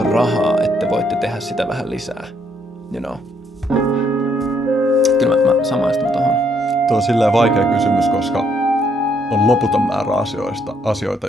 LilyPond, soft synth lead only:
\new Staff \with { instrumentName = "Soft synth lead" } { \time 4/4 \key bes \dorian \tempo 4 = 65 ees''8. f''4 r2 r16 | r4 c''4 ees''8 f''4 f''8~ | f''4 g''8 aes''2 r8 | }